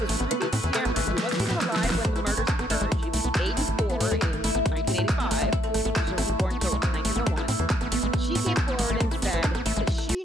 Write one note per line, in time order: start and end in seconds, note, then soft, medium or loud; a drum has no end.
0.00 2.04 A3 medium
0.00 0.48 C4 medium
0.00 0.22 D4 medium
0.00 2.07 B4 medium
0.09 0.16 A1 loud
0.09 0.16 A3 medium
0.09 open hi-hat loud
0.20 0.27 A1 medium
0.20 0.25 B3 medium
0.20 closed hi-hat soft
0.31 0.35 A3 medium
0.31 0.35 B3 loud
0.31 closed hi-hat medium
0.42 0.46 E3 medium
0.42 0.46 E4 loud
0.42 cross-stick medium
0.42 clap soft
0.42 closed hi-hat soft
0.53 0.60 A2 medium
0.53 0.57 C4 loud
0.53 open hi-hat loud
0.63 0.71 E2 medium
0.63 0.68 E3 medium
0.63 closed hi-hat soft
0.74 0.79 A3 medium
0.74 clap loud
0.74 closed hi-hat loud
0.85 0.92 A1 medium
0.85 0.90 E3 medium
0.85 0.92 B3 loud
0.85 cross-stick soft
0.85 closed hi-hat soft
0.96 1.03 A1 medium
0.96 1.96 E3 loud
0.96 1.01 A3 medium
0.96 open hi-hat loud
1.07 1.14 A1 medium
1.07 1.12 G#3 loud
1.18 1.21 A3 loud
1.18 snare medium
1.18 closed hi-hat loud
1.29 snare medium
1.29 closed hi-hat soft
1.40 1.47 A2 loud
1.40 1.46 A3 medium
1.40 open hi-hat loud
1.47 1.58 A2 medium
1.47 1.55 B3 medium
1.47 snare medium
1.47 closed hi-hat soft
1.61 1.66 A3 medium
1.61 snare medium
1.61 clap loud
1.61 closed hi-hat loud
1.72 1.77 E4 loud
1.72 snare loud
1.72 closed hi-hat soft
1.83 1.90 E1 loud
1.83 1.88 C4 loud
1.83 open hi-hat loud
1.90 2.01 A1 medium
1.90 snare loud
1.90 open hi-hat medium
2.05 2.09 A3 medium
2.05 10.15 A3 medium
2.05 2.12 C4 medium
2.05 2.09 D4 loud
2.05 10.15 E4 medium
2.05 kick loud
2.05 closed hi-hat loud
2.16 2.20 E3 medium
2.16 2.23 C4 medium
2.16 2.20 E4 loud
2.16 cross-stick soft
2.16 closed hi-hat soft
2.27 2.34 A1 medium
2.27 2.31 C4 loud
2.27 open hi-hat loud
2.37 2.45 A1 medium
2.37 2.42 E3 medium
2.37 2.44 C4 medium
2.37 closed hi-hat soft
2.48 2.55 C4 medium
2.48 2.53 D4 medium
2.48 kick loud
2.48 clap loud
2.48 closed hi-hat loud
2.59 2.66 A1 medium
2.59 2.64 E3 medium
2.59 2.66 B3 loud
2.59 cross-stick medium
2.59 closed hi-hat soft
2.70 2.77 A1 medium
2.70 2.77 A3 medium
2.70 3.70 E4 loud
2.70 open hi-hat loud
2.81 2.88 A1 medium
2.81 2.85 G#3 loud
2.81 closed hi-hat soft
2.92 2.94 A3 loud
2.92 kick loud
2.92 closed hi-hat loud
3.03 cross-stick soft
3.03 closed hi-hat soft
3.13 3.21 C2 loud
3.13 3.20 A3 medium
3.13 open hi-hat loud
3.24 3.32 C2 medium
3.24 3.29 B3 medium
3.24 closed hi-hat soft
3.35 3.40 A3 medium
3.35 kick loud
3.35 cross-stick soft
3.35 clap loud
3.35 closed hi-hat loud
3.46 3.51 E4 loud
3.46 closed hi-hat soft
3.57 3.64 A1 loud
3.57 3.62 C4 loud
3.57 open hi-hat loud
3.68 3.75 A1 medium
3.68 closed hi-hat soft
3.79 3.83 E4 loud
3.79 kick loud
3.79 cross-stick medium
3.79 closed hi-hat loud
3.90 3.94 A3 medium
3.90 3.96 B3 loud
3.90 closed hi-hat soft
4.00 4.08 A2 medium
4.00 4.07 A3 medium
4.00 open hi-hat loud
4.11 4.19 E2 medium
4.11 4.16 G#3 loud
4.11 4.16 A3 medium
4.11 closed hi-hat soft
4.22 4.25 A3 loud
4.22 4.27 E4 medium
4.22 kick loud
4.22 cross-stick soft
4.22 clap loud
4.22 closed hi-hat loud
4.33 4.40 A1 medium
4.33 4.38 A3 medium
4.33 closed hi-hat soft
4.44 4.51 A1 loud
4.44 4.51 A3 medium
4.44 5.44 E4 medium
4.44 open hi-hat loud
4.55 4.62 A1 medium
4.55 4.59 B3 medium
4.55 cross-stick soft
4.55 closed hi-hat soft
4.66 4.70 A3 medium
4.66 kick loud
4.66 closed hi-hat loud
4.77 4.81 E4 loud
4.77 closed hi-hat soft
4.87 4.95 A2 medium
4.87 4.92 C4 loud
4.87 open hi-hat loud
4.98 5.06 A2 medium
4.98 cross-stick medium
4.98 closed hi-hat soft
5.09 kick loud
5.09 clap loud
5.09 closed hi-hat medium
5.20 5.27 B3 loud
5.20 closed hi-hat soft
5.31 5.38 A1 medium
5.31 5.38 A3 medium
5.31 open hi-hat loud
5.42 5.49 A1 medium
5.42 5.46 G#3 loud
5.42 cross-stick soft
5.42 closed hi-hat soft
5.53 5.55 A3 loud
5.53 5.60 C4 medium
5.53 5.57 E4 loud
5.53 kick loud
5.53 closed hi-hat medium
5.63 5.68 A3 medium
5.63 5.70 C4 medium
5.63 closed hi-hat soft
5.74 5.82 A1 medium
5.74 5.81 A3 medium
5.74 cross-stick soft
5.74 open hi-hat loud
5.85 5.92 A1 medium
5.85 5.90 A3 medium
5.85 5.90 B3 medium
5.85 closed hi-hat soft
5.96 6.01 A3 medium
5.96 6.01 E4 medium
5.96 kick loud
5.96 clap loud
5.96 closed hi-hat medium
6.07 6.14 A1 medium
6.07 6.12 A3 medium
6.07 6.12 E4 loud
6.07 closed hi-hat soft
6.18 6.25 A1 medium
6.18 6.22 C4 loud
6.18 7.18 E4 loud
6.18 cross-stick medium
6.18 open hi-hat loud
6.29 6.36 A1 medium
6.29 closed hi-hat soft
6.40 kick loud
6.40 closed hi-hat medium
6.50 6.57 B3 loud
6.50 closed hi-hat soft
6.61 6.69 C2 loud
6.61 6.68 A3 medium
6.61 cross-stick soft
6.61 open hi-hat loud
6.72 6.79 C2 medium
6.72 6.77 G#3 loud
6.72 closed hi-hat soft
6.83 6.86 A3 loud
6.83 7.44 C4 medium
6.83 kick loud
6.83 clap loud
6.83 closed hi-hat medium
6.94 cross-stick soft
6.94 closed hi-hat soft
7.05 7.12 A1 loud
7.05 7.12 A3 medium
7.05 open hi-hat loud
7.16 7.23 A1 medium
7.16 7.20 B3 medium
7.16 closed hi-hat soft
7.26 7.31 A3 medium
7.26 7.31 D4 loud
7.26 kick loud
7.26 closed hi-hat medium
7.37 7.42 E3 medium
7.37 7.42 E4 loud
7.37 cross-stick medium
7.37 clap soft
7.37 closed hi-hat soft
7.48 7.56 A2 medium
7.48 7.53 C4 loud
7.48 open hi-hat loud
7.59 7.66 E2 medium
7.59 7.64 E3 medium
7.59 closed hi-hat soft
7.70 7.75 D4 medium
7.70 kick loud
7.70 clap loud
7.70 closed hi-hat medium
7.81 7.88 A1 medium
7.81 7.86 E3 medium
7.81 7.88 B3 loud
7.81 cross-stick soft
7.81 closed hi-hat soft
7.92 7.99 A1 medium
7.92 7.99 A3 medium
7.92 8.92 B3 loud
7.92 open hi-hat loud
8.03 8.10 A1 medium
8.03 8.07 G#3 loud
8.03 closed hi-hat soft
8.13 8.16 A3 loud
8.13 kick loud
8.13 cross-stick soft
8.13 closed hi-hat medium
8.24 closed hi-hat soft
8.35 8.42 A2 loud
8.35 8.40 A3 medium
8.35 open hi-hat loud
8.46 8.53 A2 medium
8.46 8.53 E4 loud
8.46 closed hi-hat soft
8.57 kick loud
8.57 cross-stick medium
8.57 clap loud
8.57 closed hi-hat medium
8.68 8.75 B3 loud
8.68 closed hi-hat soft
8.79 8.86 A1 loud
8.79 8.81 G#3 loud
8.79 open hi-hat loud
8.90 8.97 A1 medium
8.90 8.96 A3 medium
8.90 closed hi-hat soft
9.00 9.05 A3 medium
9.00 9.07 C4 medium
9.00 9.05 D4 loud
9.00 kick loud
9.00 closed hi-hat medium
9.11 9.16 E3 medium
9.11 9.18 C4 medium
9.11 9.16 E4 loud
9.11 cross-stick soft
9.11 closed hi-hat soft
9.22 9.29 A1 loud
9.22 9.29 B3 loud
9.22 open hi-hat loud
9.33 9.40 A1 medium
9.33 9.38 E3 medium
9.33 9.40 C4 medium
9.33 closed hi-hat soft
9.44 9.49 D4 medium
9.44 kick loud
9.44 clap loud
9.44 closed hi-hat medium
9.55 9.62 A1 medium
9.55 9.59 E3 medium
9.55 9.62 B3 loud
9.55 cross-stick medium
9.55 closed hi-hat soft
9.66 9.73 A1 medium
9.66 9.73 A3 medium
9.66 10.15 E4 loud
9.66 open hi-hat loud
9.77 9.84 A1 medium
9.77 9.81 G#3 loud
9.77 closed hi-hat soft
9.87 9.90 A3 loud
9.87 kick loud
9.87 closed hi-hat medium
9.98 cross-stick soft
9.98 closed hi-hat soft
10.09 10.15 C2 loud
10.09 10.15 A3 medium
10.09 open hi-hat loud